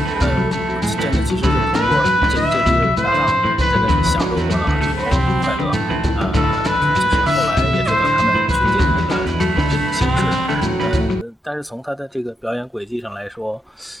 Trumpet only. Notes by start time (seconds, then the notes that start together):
1.44 A4
1.75 B4
2.37 E5
2.98 C5
3.61 B4
6.37 A4
6.67 B4
7.26 E5
7.88 C5
8.49 B4